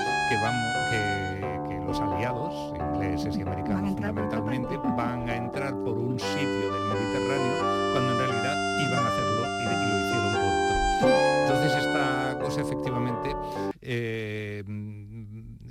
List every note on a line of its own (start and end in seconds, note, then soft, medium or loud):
0.03 0.74 D2 medium
0.03 0.49 G#5 loud
0.48 1.41 F#5 medium
0.75 1.42 D2 medium
1.42 2.10 D2 medium
1.88 4.63 D4 medium
2.11 2.78 D2 medium
2.80 3.45 D2 medium
3.46 4.15 D2 medium
4.17 4.84 D2 medium
4.63 7.36 D4 soft
4.84 5.29 E2 medium
5.29 5.53 F#2 medium
5.54 6.21 G2 medium
6.21 6.90 G2 medium
6.21 6.72 B4 medium
6.70 6.95 D5 medium
6.90 7.58 G2 medium
6.90 7.63 B4 medium
7.36 8.26 F4 medium
7.59 8.25 G2 medium
7.59 8.33 D5 medium
8.29 8.96 G2 medium
8.29 9.01 F5 loud
8.97 9.65 G2 medium
8.97 9.47 D5 medium
9.45 10.38 F5 medium
9.66 10.32 G2 medium
10.11 11.00 F4 medium
10.33 10.99 G2 medium
10.33 11.04 G5 loud
11.01 11.71 D2 medium
11.01 13.71 D3 medium
11.01 13.71 C4 medium
11.01 12.84 D4 medium
11.01 13.71 F#4 medium
11.06 11.17 G5 loud
11.17 11.52 G#5 loud
11.50 12.41 F#5 medium
11.72 12.39 D2 medium
12.40 13.08 D2 medium
12.86 13.71 D4 medium
13.08 13.54 F#2 medium
13.55 13.71 G2 medium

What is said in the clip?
que vamos que, que los aliados ingleses y americanos fundamentalmente van a entrar por un sitio del Mediterráneo cuando en realidad iban a hacerlo y, y lo hicieron por otro. Entonces esta cosa efectivamente eh,